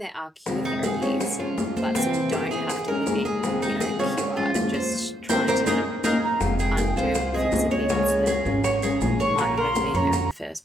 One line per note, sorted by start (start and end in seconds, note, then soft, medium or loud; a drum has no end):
0.46 0.82 F2 medium
0.46 0.83 C3 medium
0.46 0.82 D#3 medium
0.46 0.82 G#3 medium
0.46 0.83 C4 medium
0.46 0.83 F4 medium
0.46 high bongo medium
0.46 high conga soft
0.46 maracas medium
0.65 0.83 D#4 medium
0.65 high bongo soft
0.65 high conga soft
0.83 1.01 D#3 soft
0.83 1.01 G#3 soft
0.83 1.01 C4 soft
0.83 1.00 F4 soft
0.83 1.02 G#4 medium
0.83 high bongo soft
0.83 high conga medium
0.83 maracas medium
1.01 1.20 C3 soft
1.01 1.20 D#3 soft
1.01 1.19 G#3 medium
1.01 1.20 C4 medium
1.01 1.38 C#4 medium
1.01 1.19 F4 medium
1.01 high conga soft
1.01 maracas soft
1.20 muted nylon-string guitar stroke medium
1.20 high bongo medium
1.20 high conga soft
1.20 maracas medium
1.38 1.56 F3 soft
1.38 1.57 G#3 soft
1.38 1.57 C#4 medium
1.38 1.57 F4 soft
1.38 1.75 F4 medium
1.38 high bongo soft
1.38 high conga soft
1.57 1.94 F3 soft
1.57 1.94 G#3 soft
1.57 1.95 C#4 soft
1.57 1.95 F4 soft
1.57 high bongo soft
1.57 low bongo medium
1.57 high conga medium
1.57 maracas medium
1.76 1.95 C5 medium
1.76 high bongo soft
1.76 high conga medium
1.76 maracas soft
1.94 2.31 C3 medium
1.94 2.31 E3 medium
1.94 2.31 A#3 medium
1.94 2.31 C4 medium
1.94 2.32 C4 medium
1.94 2.32 E4 medium
1.94 high bongo medium
1.94 high conga soft
1.94 maracas medium
2.14 high bongo soft
2.14 high conga soft
2.14 maracas soft
2.32 2.50 E3 soft
2.32 2.50 A#3 soft
2.32 2.50 C4 soft
2.32 2.49 E4 soft
2.32 2.50 G4 medium
2.32 high bongo soft
2.32 high conga soft
2.32 maracas medium
2.50 2.68 E3 soft
2.50 2.69 A#3 medium
2.50 2.69 C4 soft
2.50 2.68 E4 medium
2.50 2.87 G#4 medium
2.50 high conga soft
2.50 maracas soft
2.69 muted nylon-string guitar stroke medium
2.69 high bongo medium
2.69 high conga soft
2.69 maracas medium
2.87 3.05 G#3 soft
2.87 3.06 C#4 soft
2.87 3.06 D#4 medium
2.87 3.05 G#4 medium
2.87 3.24 A#4 medium
2.87 high bongo soft
2.87 high conga soft
3.06 3.43 G#3 soft
3.06 3.43 C#4 soft
3.06 3.43 D#4 soft
3.06 3.44 G#4 medium
3.06 high bongo soft
3.06 low bongo medium
3.06 high conga medium
3.06 maracas medium
3.25 3.61 G#4 medium
3.25 high bongo soft
3.25 high conga medium
3.25 maracas soft
3.43 3.80 F2 medium
3.43 3.80 C3 medium
3.43 3.79 D#3 medium
3.43 3.80 G#3 medium
3.43 3.81 C4 medium
3.43 3.81 F4 medium
3.43 high bongo medium
3.43 high conga soft
3.43 maracas medium
3.62 3.80 D#4 medium
3.62 high bongo soft
3.62 high conga soft
3.62 maracas medium
3.80 3.99 D#3 soft
3.80 3.99 G#3 soft
3.80 3.98 C4 soft
3.80 3.98 F4 soft
3.80 3.99 G#4 medium
3.80 high bongo medium
3.80 high conga medium
3.80 maracas medium
3.99 4.18 C3 soft
3.99 4.18 D#3 medium
3.99 4.17 G#3 medium
3.99 4.17 C4 soft
3.99 4.36 C#4 medium
3.99 4.17 F4 medium
3.99 high conga soft
3.99 maracas soft
4.18 muted nylon-string guitar stroke soft
4.18 high bongo medium
4.18 high conga soft
4.18 maracas medium
4.36 4.54 F3 soft
4.36 4.54 G#3 medium
4.36 4.55 C#4 medium
4.36 4.54 F4 medium
4.36 4.73 F4 medium
4.36 high bongo soft
4.36 high conga soft
4.55 4.91 F3 soft
4.55 4.92 G#3 soft
4.55 4.92 C#4 soft
4.55 4.92 F4 soft
4.55 high bongo soft
4.55 low bongo medium
4.55 high conga medium
4.55 maracas medium
4.73 4.92 C5 medium
4.73 high bongo soft
4.73 high conga medium
4.73 maracas soft
5.29 5.41 A#3 medium
5.29 5.42 C4 medium
5.29 5.41 E4 medium
5.29 5.41 G4 medium
5.29 5.41 A#4 medium
5.29 5.41 C5 medium
5.29 low bongo medium
5.29 high conga medium
5.29 maracas medium
5.48 5.60 A#3 medium
5.48 5.60 C4 medium
5.48 5.60 E4 medium
5.48 5.60 G4 medium
5.48 5.60 A#4 medium
5.48 5.60 C5 medium
5.48 low bongo medium
5.48 high conga medium
5.48 maracas medium
5.66 5.79 A#3 medium
5.66 5.79 C#4 medium
5.66 5.79 D#4 medium
5.66 5.79 G#4 medium
5.66 5.79 A#4 medium
5.66 low bongo medium
5.66 high conga medium
5.66 maracas medium
6.04 6.16 A#3 medium
6.04 6.16 C#4 medium
6.04 6.16 D#4 medium
6.04 6.16 G#4 medium
6.04 6.16 A#4 medium
6.04 low bongo medium
6.04 high conga medium
6.04 maracas medium
6.23 6.43 A#5 medium
6.40 6.93 F1 medium
6.40 6.77 C3 medium
6.40 6.76 F3 medium
6.40 6.77 G#3 medium
6.40 6.77 C4 medium
6.40 6.78 F4 medium
6.40 6.59 F5 medium
6.40 high bongo medium
6.40 maracas medium
6.59 6.96 G#4 medium
6.59 6.94 G5 medium
6.59 high bongo soft
6.59 high conga soft
6.59 maracas medium
6.77 6.95 F3 soft
6.77 6.96 G#3 soft
6.77 6.96 C4 soft
6.77 6.95 F4 soft
6.77 high bongo medium
6.77 high conga medium
6.77 maracas medium
6.96 7.48 C2 medium
6.96 7.13 F3 soft
6.96 7.14 G#3 soft
6.96 7.14 C4 soft
6.96 7.14 F4 medium
6.96 7.33 C5 medium
6.96 7.36 F5 medium
6.96 high conga soft
6.96 maracas soft
7.14 muted nylon-string guitar stroke medium
7.14 high bongo medium
7.14 high conga soft
7.14 maracas medium
7.33 7.51 F3 soft
7.33 7.51 G#3 soft
7.33 7.52 C4 medium
7.33 7.51 F4 medium
7.33 7.70 G#4 medium
7.33 7.70 D#5 medium
7.33 high bongo soft
7.33 high conga soft
7.52 8.39 C#2 medium
7.52 7.89 F3 soft
7.52 7.89 G#3 soft
7.52 7.89 C4 soft
7.52 7.90 F4 soft
7.52 high bongo soft
7.52 low bongo medium
7.52 high conga medium
7.52 maracas medium
7.71 8.78 C#5 medium
7.71 7.89 C#5 medium
7.71 high bongo soft
7.71 high conga medium
7.71 maracas soft
7.89 8.26 C#3 medium
7.89 8.26 F3 medium
7.89 8.25 G#3 medium
7.89 8.26 C#4 medium
7.89 8.27 F4 medium
7.89 8.27 A#4 medium
7.89 high bongo medium
7.89 high conga soft
7.89 maracas medium
8.08 high bongo soft
8.08 high conga soft
8.08 maracas soft
8.26 8.44 G#3 soft
8.26 8.45 C#4 soft
8.26 8.44 F4 soft
8.26 8.63 G#4 medium
8.26 8.44 A#4 soft
8.26 high bongo medium
8.26 high conga medium
8.26 maracas medium
8.45 8.97 G#1 medium
8.45 8.63 F3 soft
8.45 8.63 G#3 soft
8.45 8.63 C#4 medium
8.45 8.63 F4 medium
8.45 8.63 A#4 medium
8.45 high conga soft
8.45 maracas soft
8.64 8.82 C#5 medium
8.64 muted nylon-string guitar stroke medium
8.64 high bongo medium
8.64 high conga soft
8.64 maracas medium
8.82 9.01 F3 soft
8.82 9.00 G#3 soft
8.82 9.01 C#4 medium
8.82 9.00 F4 medium
8.82 9.19 G#4 medium
8.82 9.00 A#4 medium
8.82 high bongo soft
8.82 high conga soft
8.82 maracas soft
9.01 9.88 A#1 medium
9.01 9.38 G#3 soft
9.01 9.38 C#4 soft
9.01 9.38 F4 soft
9.01 9.39 A#4 soft
9.01 high bongo soft
9.01 low bongo medium
9.01 high conga medium
9.01 maracas medium
9.20 9.56 C#5 medium
9.20 9.42 C#6 medium
9.20 high bongo soft
9.20 maracas soft
9.38 9.74 F3 medium
9.38 9.75 A#3 medium
9.38 9.76 C#4 medium
9.38 9.76 F4 medium
9.38 9.58 A#5 loud
9.38 high bongo medium
9.38 high conga soft
9.38 maracas medium
9.57 9.93 A#4 medium
9.57 9.97 C6 loud
9.57 high bongo soft
9.57 high conga soft
9.75 9.93 F3 soft
9.75 9.94 A#3 soft
9.75 9.94 C#4 soft
9.75 9.93 F4 soft
9.75 high bongo medium
9.75 high conga medium
9.75 maracas medium
9.94 10.31 F2 medium
9.94 10.12 A#3 soft
9.94 10.12 C#4 medium
9.94 10.12 F4 soft
9.94 10.30 C#5 medium
9.94 10.31 A#5 medium
9.94 high conga soft
9.94 maracas soft
10.13 muted nylon-string guitar stroke medium
10.13 high bongo medium
10.13 high conga soft
10.13 maracas medium